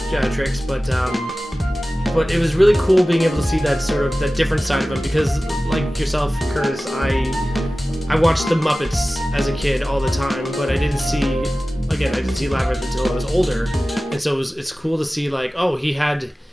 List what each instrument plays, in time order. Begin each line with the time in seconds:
Already playing: wobble bass F1, ambient pad G#3 D#4 A#4 G5, synth stab A#3 F4 G4 G#4 D#5
0.00 soft synth lead A#5, open hi-hat
0.23 synth stab A#3 F4 G4 G#4 D#5, snare
0.46 wobble bass F1, open hi-hat
0.61 closed hi-hat
0.69 closed hi-hat
0.84 closed hi-hat
0.91 wobble bass F2, kick, open hi-hat
1.06 synth stab A#3 F4 G4 G#4 F5, soft synth lead C6, closed hi-hat
1.14 snare
1.29 cross-stick, closed hi-hat
1.37 ambient pad F4 C5, open hi-hat
1.52 wobble bass F1, cross-stick, closed hi-hat
1.60 wobble bass F1, soft synth lead F5, kick, closed hi-hat
1.75 soft synth lead F5, closed hi-hat
1.83 soft synth lead A#5, open hi-hat
1.98 soft synth lead A#5
2.06 synth stab C#4 F4 G#4 C5 D#5, snare
2.29 wobble bass F1, open hi-hat
2.44 closed hi-hat
2.52 closed hi-hat
2.67 soft synth lead A#5, closed hi-hat
2.74 wobble bass F2, synth stab C#4 F4 G#4 C5 D#5, kick, open hi-hat
2.90 closed hi-hat
2.97 snare
3.12 cross-stick, closed hi-hat
3.20 synth stab C#4 F4 G#4 C5 D#5, ambient pad A#4, open hi-hat
3.35 wobble bass C2, closed hi-hat
3.43 wobble bass F1, soft synth lead G#5, kick, closed hi-hat
3.58 soft synth lead G#5, closed hi-hat
3.66 soft synth lead F5, open hi-hat
3.89 synth stab C#4 F4 G#4 C5 D#5, soft synth lead C5, snare
4.12 wobble bass F1, open hi-hat
4.27 closed hi-hat
4.35 closed hi-hat, swell
4.50 closed hi-hat
4.58 wobble bass C2, kick, open hi-hat
4.73 synth stab C#4 F4 G#4 C5 D#5, closed hi-hat
4.81 snare
4.96 kick, cross-stick, closed hi-hat
5.04 wobble bass G#1, open hi-hat
5.19 wobble bass C2, cross-stick, closed hi-hat
5.27 wobble bass F1, ambient pad G#3 D#4 G5, soft synth lead F5, kick, closed hi-hat
5.42 soft synth lead F5, closed hi-hat
5.49 soft synth lead A#5, open hi-hat
5.64 soft synth lead A#5
5.72 synth stab A#3 F4 G4 G#4 D#5, snare
5.95 wobble bass F1, open hi-hat
6.10 closed hi-hat
6.18 closed hi-hat
6.33 soft synth lead A#5, closed hi-hat
6.41 wobble bass F2, synth stab A#3 F4 G4 G#4 D#5, kick, open hi-hat
6.56 soft synth lead G#5, closed hi-hat
6.64 snare
6.79 cross-stick, closed hi-hat
6.87 synth stab A#3 F4 G4 G#4 D#5, open hi-hat
7.02 wobble bass C2, closed hi-hat
7.10 wobble bass F1, soft synth lead A#5, kick, closed hi-hat
7.25 soft synth lead A#5, closed hi-hat
7.33 soft synth lead A#5, open hi-hat
7.56 synth stab A#3 F4 G4 G#4 D#5, snare
7.78 wobble bass F1, open hi-hat
7.93 closed hi-hat
8.01 closed hi-hat
8.16 closed hi-hat
8.24 wobble bass F2, kick, open hi-hat
8.39 synth stab A#3 F4 G4 G#4 F5, soft synth lead C6, closed hi-hat
8.47 snare
8.62 cross-stick, closed hi-hat
8.70 ambient pad D#4 F4 C5, open hi-hat
8.85 wobble bass F1, cross-stick, closed hi-hat
8.93 wobble bass F1, soft synth lead F5, kick, closed hi-hat
9.08 soft synth lead F5, closed hi-hat
9.16 soft synth lead A#5, open hi-hat
9.31 soft synth lead A#5
9.39 synth stab C#4 F4 G#4 C5 D#5, snare
9.62 wobble bass F1, open hi-hat
9.77 closed hi-hat
9.85 closed hi-hat
10.00 soft synth lead A#5, closed hi-hat
10.07 wobble bass F2, synth stab C#4 F4 G#4 C5 D#5, kick, open hi-hat
10.22 closed hi-hat
10.30 snare
10.45 cross-stick, closed hi-hat
10.53 synth stab C#4 F4 G#4 C5 D#5, ambient pad A#4, open hi-hat
10.68 wobble bass C2, closed hi-hat
10.76 wobble bass F1, soft synth lead G#5, kick, closed hi-hat
10.91 soft synth lead G#5, closed hi-hat
10.99 soft synth lead F5, open hi-hat
11.22 synth stab C#4 F4 G#4 C5 D#5, soft synth lead C5, snare
11.45 wobble bass F1, open hi-hat
11.60 closed hi-hat
11.68 closed hi-hat
11.83 closed hi-hat
11.91 wobble bass C2, kick, open hi-hat
12.06 synth stab C#4 F4 G#4 C5 D#5, closed hi-hat
12.14 snare
12.29 cross-stick, closed hi-hat
12.36 wobble bass G#1, open hi-hat
12.51 wobble bass C2, cross-stick, closed hi-hat
12.59 wobble bass F1, ambient pad G#3 D#4 G5, soft synth lead F5, kick, closed hi-hat, tambourine
12.74 soft synth lead F5, closed hi-hat, tambourine
12.82 soft synth lead A#5, open hi-hat
12.97 soft synth lead A#5, tambourine
13.05 synth stab A#3 F4 G4 G#4 D#5, snare, tambourine
13.20 tambourine
13.28 wobble bass F1, open hi-hat
13.43 closed hi-hat, tambourine
13.51 closed hi-hat, tambourine
13.66 soft synth lead A#5, closed hi-hat, tambourine
13.74 wobble bass F2, synth stab A#3 F4 G4 G#4 D#5, kick, open hi-hat
13.89 soft synth lead G#5, closed hi-hat, tambourine
13.97 snare, tambourine
14.12 cross-stick, closed hi-hat, tambourine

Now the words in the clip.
uh, tricks, but um, but it was really cool being able to see that sort of that different side of him because like yourself, Curtis, I I watched the Muppets as a kid all the time, but I didn't see again I didn't see Labyrinth until I was older, and so it was it's cool to see like oh he had